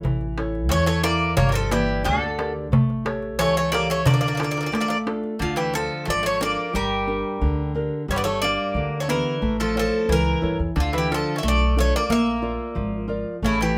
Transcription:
Already playing: E4 A4 C#5
0.03 A1 E3, darbuka dum
0.21 darbuka tek
0.38 E4 A4 C#5, darbuka tek
0.55 darbuka tek
0.69 E2 E3 A3 C#5, darbuka tek
0.86 A3 C#5, darbuka tek
1.03 A#3 E4 A4 D5 E5, darbuka tek
1.37 G1 G3 A#3 C#5, darbuka dum
1.49 G3 A#4
1.54 F3 A4, darbuka tek
1.71 E3 A#3 G4 D5, darbuka tek
1.89 darbuka tek
2.04 D2 D3 A4, darbuka tek
2.23 darbuka tek
2.39 G4 A#4 D5, darbuka tek
2.72 A1 A3, darbuka dum
2.90 darbuka tek
3.05 G4 A4 C#5, darbuka tek
3.22 darbuka tek
3.39 C#2 E3 A3 C#5, darbuka tek
3.56 A3 C#5, darbuka tek
3.72 A#3 G4 A4 C#5 D5, darbuka tek
3.90 A3 C#5
4.06 D2 D3 A3 D5, darbuka dum
4.11 A#3 D5
4.21 A#3 D5, darbuka tek
4.28 A#3 D5
4.35 A#3 D5
4.40 A#3 D4 F4 A4, darbuka tek
4.44 D5
4.51 A#3 D5
4.57 A#3 D5, darbuka tek
4.63 A#3 D5
4.72 A1 A3 A#3 D5, darbuka tek
4.81 A#3 D5
4.88 A#3 D5, darbuka tek
5.06 D4 F4 A4, darbuka tek
5.24 darbuka tek
5.39 D2 D3 F4
5.56 E3 G4
5.74 F3 D4 F4 A4
6.05 G#1 F3 A3
6.10 D5
6.23 A3 C#5
6.41 A#3 D4 F4 A4 D5
6.73 G1 G3 A#4
7.07 D4 G4 A#4
7.41 D2 D3
7.75 D4 G4 A#4
8.08 G1 G3 C#5
8.16 B3 D5
8.24 A3 C#5
8.42 A#3 D4 D5
8.74 D2 D3
9.00 A3 C#5
9.08 E3 B3 D4 G4 A#4
9.42 A1 A3
9.60 F3 A4
9.75 F3 E4 C#5
9.79 A4
10.09 C#2 E3 A#4
10.42 G2 E4 A4 C#5
10.59 E2
10.76 D2 D3
10.80 F4
10.93 E3
10.98 G4
11.10 F3 D4 F4 A4
11.14 A4
11.36 C#4 E5
11.43 B1 A3
11.48 D5
11.76 A3 D4 F4 A4 C#5
11.96 A#3 D5
12.09 A#1 A#3 E5
12.42 F4 A#4 D5
12.75 G#1 F3
13.08 F4 A#4 D5
13.42 A1 C#3 A3 E4
13.61 E3 G4

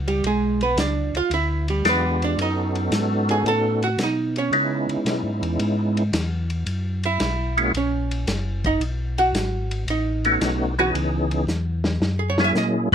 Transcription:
Already playing: C#2
0.08 G3 G4, ride
0.23 B1 G#4, ride
0.27 G#3
0.61 B3 B4, ride
0.76 C#2 D5, snare, hi-hat pedal, ride
0.80 D4
1.13 C#2 F4 F5, ride
1.30 D2 E4 E5, ride
1.68 G3 G4, ride
1.84 E2 G#3 B3 D4 F4 G4, snare, hi-hat pedal, ride
1.89 B3 B4
2.22 D4 D5, ride
2.37 F#2 B3 C#4 D#4 F#4 A4, ride
2.42 D#4 D#5
2.75 ride
2.91 G#2, snare, hi-hat pedal, ride
3.29 G#4 G#5, ride
3.44 A2, ride
3.48 A4 A5
3.82 F#4 F#5, ride
3.97 B2, snare, hi-hat pedal, ride
4.03 D#4 D#5
4.36 C#4 C#5, ride
4.52 C#3 G#3 B3 C#4 D#4 E4, ride
4.88 C#3, ride
5.05 B2, snare, hi-hat pedal, ride
5.23 G#2
5.41 E2, ride
5.59 G#2, ride
5.97 ride
6.12 E2, snare, hi-hat pedal, ride
6.50 ride
6.66 F#2, ride
7.03 E4 E5, ride
7.20 B1, snare, hi-hat pedal, ride
7.57 G#3 A#3 C#4 E4 F#4, ride
7.74 A#1 C#4 C#5, ride
8.11 ride
8.26 F#1, snare, hi-hat pedal, ride
8.64 D#4 D#5, kick, ride
8.80 B1, ride
9.18 F#4 F#5, ride
9.33 G#1, snare, hi-hat pedal, ride
9.71 ride
9.87 A1 D#4 D#5, ride
10.25 A3 B3 C#4 D#4 F#4, ride
10.41 B1, snare, hi-hat pedal, ride
10.79 E3 B3 C#4 D#4 F#4 G#4 F#5, ride
10.94 C#2, ride
11.31 ride
11.47 E2, snare, hi-hat pedal
11.84 snare
12.00 F#2, snare
12.19 G#4
12.30 C#5
12.38 F#3 A#3 C#4 E4 G#4, snare
12.44 E5
12.55 A#2 D#5, snare, hi-hat pedal

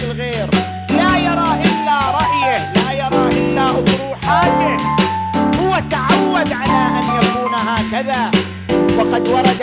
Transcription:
Already playing: D2
0.33 D2, snare, ride
0.52 F#2, snare, ride
0.56 F#5
0.88 F#3 A3 C4 D4, snare, ride
0.95 F#5
1.08 D2, kick, snare, ride
1.45 D2, snare, ride
1.50 F#5
1.64 A2, snare, ride
1.69 A5
2.00 F#1, kick, snare, ride
2.07 F#5
2.20 G1, kick, snare, ride
2.24 B5
2.42 G5
2.56 G1, snare, ride
2.75 D2, snare, ride
3.10 F3 G3 B3 D4, snare, ride
3.15 D2
3.31 D2, kick, snare, ride
3.67 D2, snare, ride
3.86 B1, snare, ride
4.22 E2 G#5, kick, snare, ride
4.27 F5 A5
4.42 D2 F#3 A3 C4 D4, kick, snare, ride
4.47 C5 A5
4.66 A5 C6
4.79 D2, snare, ride
4.84 A5 C6
4.98 F#2, snare, ride
5.02 A5
5.33 F#3 A3 C4 D4, snare, ride
5.53 D2, kick, snare, ride
5.91 D2, snare, ride
6.09 A2 F#3 A3 C4 D4, snare, ride
6.46 A2, kick, snare, ride
6.65 D2 F#3 A3 C4 D4 B5, kick, snare, ride
6.69 A5 C6
6.89 A5 C6
7.02 D2, snare, ride
7.08 F#5 D6
7.21 A2, snare, ride
7.26 F#5 D6
7.46 C6
7.58 A2, snare, ride
7.77 A2, kick, snare, ride
8.13 A2, snare, ride
8.33 F#2, snare, ride
8.69 A1 F3 G3 B3 D4, kick, snare, ride
8.89 G1, kick, snare, ride
9.25 G1, snare, ride
9.44 B1, snare, ride

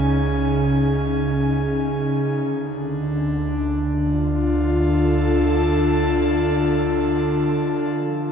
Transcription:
Already playing: C#2 C#3 C#4 D#4 G#4 G#5
2.37 D2 D3
2.54 D4
4.01 F4
4.63 A4
4.89 A5
7.98 F3
8.17 D#4

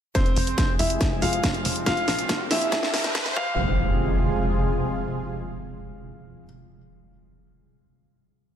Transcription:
0.15 C3 F3 G#3 C4 G#4 C5, kick, snare, closed hi-hat, riser
0.26 closed hi-hat
0.36 F1, open hi-hat
0.47 closed hi-hat
0.58 kick, snare, closed hi-hat
0.79 F1 E4 E5, open hi-hat
0.90 closed hi-hat
1.01 kick, snare, closed hi-hat
1.22 F1 F4 F5, open hi-hat
1.33 closed hi-hat
1.44 kick, snare, closed hi-hat
1.54 closed hi-hat
1.65 F1, open hi-hat
1.76 closed hi-hat
1.86 C#3 A#3 C4 F4 F5, kick, snare, closed hi-hat
1.97 closed hi-hat
2.08 A#1, snare, open hi-hat
2.19 closed hi-hat
2.29 kick, snare, closed hi-hat
2.51 A#1 E4 E5, snare, open hi-hat
2.61 closed hi-hat
2.72 kick, snare, closed hi-hat
2.83 snare
2.93 C2, snare, open hi-hat
3.04 snare, closed hi-hat
3.15 kick, snare, closed hi-hat
3.26 snare, closed hi-hat
3.36 F1 C3 F3 G#3 F4 G#4 F5, kick, impact

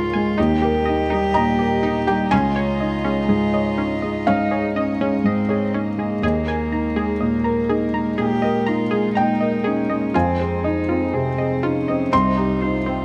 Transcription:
Already playing: C#2 G#2 G#3 F4 A#4 C#5
0.13 G#3 G#5
0.38 D#2 G3 D#4 G4 D#5
0.62 G4 A#4
0.85 D#4 D#5
1.10 G3 D#4
1.34 A#2 D#5 A#5
1.59 G4 A#4
1.83 D#4
2.07 G3 G4 G5
2.31 C#2 G#3 C#4 F4 G#5
2.56 C#5
2.80 D#4 D#5
3.04 G#3 C#4
3.29 G#2 G#4
3.54 C#5 D#5
3.78 C#4 D#4
4.02 G#3 D#5
4.27 G#2 C#4 D#4 F5
4.51 G#4 C#5
4.76 C#4 D#4 D#5
5.01 G#3 C#4
5.24 G#2 C4 D#5
5.49 G#4 C#5
5.73 A#3 C#4 D#4
5.98 G#3 G#4
6.22 D#2 G#3 D#4 G#4 A#4 D#5
6.46 A#4 G#5
6.72 D#4 A#5
6.96 G#3 G#4
7.20 A#2 D#5
7.44 A#4 A#5
7.69 D#4 G#4
7.94 G#3 A#5
8.18 A#2 G4 G#4
8.42 A#4 D#5
8.66 D#4 F4 A#5
8.91 G#3 G#4
9.15 A#2 D#4 G5 A#5
9.40 A#4 D#5
9.64 C#4 D#4 G#4
9.89 G#3 D#5
10.14 F2 C4 F4 C5 G#5
10.39 G#4 C5
10.64 D#4 D#5
10.89 C4 F4
11.13 C3 C4 G#4
11.38 G#4 D#5
11.63 C#4 D#4 F4
11.88 C4 D#5
12.11 C2 G3 C4 D#4 C6
12.38 D#4 G4
12.61 D#4 F4 C5
12.86 C4

